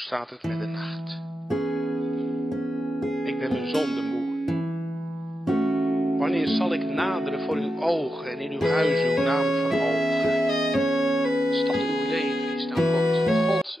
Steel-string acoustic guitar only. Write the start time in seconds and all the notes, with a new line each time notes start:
0.44 E3
1.50 B3 C#4 G#4
2.52 C#4
3.02 G#4
3.51 B3
3.74 C#4
4.48 E3
5.47 A3 C#4 F#4
6.47 A3
6.98 F#4
7.51 A3
8.61 E3 G#4
9.18 C#4
9.72 B3 C#4 G#4
10.24 G#4
10.75 C#4
11.75 B3
12.77 E3 F#4
13.26 A3